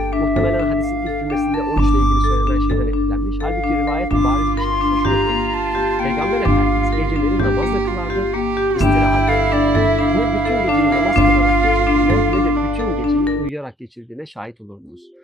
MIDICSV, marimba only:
0, 0, Header, 1, 2, 480
1, 0, Start_track
1, 0, Tempo, 469484
1, 1810, Time_signature, 5, 2, 24, 8
1, 13791, End_track
2, 0, Start_track
2, 0, Title_t, "Marimba"
2, 0, Program_c, 0, 12
2, 130, Note_on_c, 0, 62, 71
2, 284, Note_off_c, 0, 62, 0
2, 371, Note_on_c, 0, 69, 72
2, 525, Note_off_c, 0, 69, 0
2, 608, Note_on_c, 0, 62, 66
2, 917, Note_off_c, 0, 62, 0
2, 1089, Note_on_c, 0, 69, 64
2, 1243, Note_off_c, 0, 69, 0
2, 1331, Note_on_c, 0, 62, 67
2, 1484, Note_off_c, 0, 62, 0
2, 1574, Note_on_c, 0, 70, 66
2, 1726, Note_off_c, 0, 70, 0
2, 1816, Note_on_c, 0, 62, 78
2, 2122, Note_off_c, 0, 62, 0
2, 2288, Note_on_c, 0, 69, 62
2, 2443, Note_off_c, 0, 69, 0
2, 2527, Note_on_c, 0, 62, 66
2, 2681, Note_off_c, 0, 62, 0
2, 2759, Note_on_c, 0, 69, 68
2, 2916, Note_off_c, 0, 69, 0
2, 3000, Note_on_c, 0, 62, 64
2, 3311, Note_off_c, 0, 62, 0
2, 3480, Note_on_c, 0, 69, 67
2, 3637, Note_off_c, 0, 69, 0
2, 3720, Note_on_c, 0, 62, 71
2, 3877, Note_off_c, 0, 62, 0
2, 3961, Note_on_c, 0, 70, 64
2, 4118, Note_off_c, 0, 70, 0
2, 4198, Note_on_c, 0, 62, 80
2, 4509, Note_off_c, 0, 62, 0
2, 4676, Note_on_c, 0, 70, 69
2, 4834, Note_off_c, 0, 70, 0
2, 4919, Note_on_c, 0, 62, 68
2, 5076, Note_off_c, 0, 62, 0
2, 5160, Note_on_c, 0, 67, 77
2, 5317, Note_off_c, 0, 67, 0
2, 5407, Note_on_c, 0, 58, 67
2, 5716, Note_off_c, 0, 58, 0
2, 5878, Note_on_c, 0, 67, 66
2, 6035, Note_off_c, 0, 67, 0
2, 6125, Note_on_c, 0, 58, 73
2, 6280, Note_off_c, 0, 58, 0
2, 6360, Note_on_c, 0, 67, 72
2, 6516, Note_off_c, 0, 67, 0
2, 6597, Note_on_c, 0, 62, 82
2, 6909, Note_off_c, 0, 62, 0
2, 7081, Note_on_c, 0, 70, 69
2, 7237, Note_off_c, 0, 70, 0
2, 7320, Note_on_c, 0, 62, 75
2, 7476, Note_off_c, 0, 62, 0
2, 7562, Note_on_c, 0, 67, 75
2, 7718, Note_off_c, 0, 67, 0
2, 7798, Note_on_c, 0, 58, 68
2, 8109, Note_off_c, 0, 58, 0
2, 8283, Note_on_c, 0, 67, 68
2, 8438, Note_off_c, 0, 67, 0
2, 8524, Note_on_c, 0, 58, 76
2, 8679, Note_off_c, 0, 58, 0
2, 8761, Note_on_c, 0, 67, 71
2, 8917, Note_off_c, 0, 67, 0
2, 9007, Note_on_c, 0, 62, 82
2, 9315, Note_off_c, 0, 62, 0
2, 9482, Note_on_c, 0, 69, 76
2, 9638, Note_off_c, 0, 69, 0
2, 9732, Note_on_c, 0, 62, 74
2, 9884, Note_off_c, 0, 62, 0
2, 9969, Note_on_c, 0, 69, 80
2, 10122, Note_off_c, 0, 69, 0
2, 10210, Note_on_c, 0, 62, 71
2, 10517, Note_off_c, 0, 62, 0
2, 10687, Note_on_c, 0, 69, 69
2, 10841, Note_off_c, 0, 69, 0
2, 10931, Note_on_c, 0, 62, 77
2, 11084, Note_off_c, 0, 62, 0
2, 11168, Note_on_c, 0, 70, 76
2, 11322, Note_off_c, 0, 70, 0
2, 11409, Note_on_c, 0, 62, 93
2, 11717, Note_off_c, 0, 62, 0
2, 11894, Note_on_c, 0, 69, 75
2, 12046, Note_off_c, 0, 69, 0
2, 12133, Note_on_c, 0, 62, 79
2, 12285, Note_off_c, 0, 62, 0
2, 12368, Note_on_c, 0, 69, 82
2, 12522, Note_off_c, 0, 69, 0
2, 12608, Note_on_c, 0, 62, 73
2, 12916, Note_off_c, 0, 62, 0
2, 13081, Note_on_c, 0, 69, 70
2, 13237, Note_off_c, 0, 69, 0
2, 13332, Note_on_c, 0, 62, 81
2, 13485, Note_off_c, 0, 62, 0
2, 13566, Note_on_c, 0, 70, 77
2, 13721, Note_off_c, 0, 70, 0
2, 13791, End_track
0, 0, End_of_file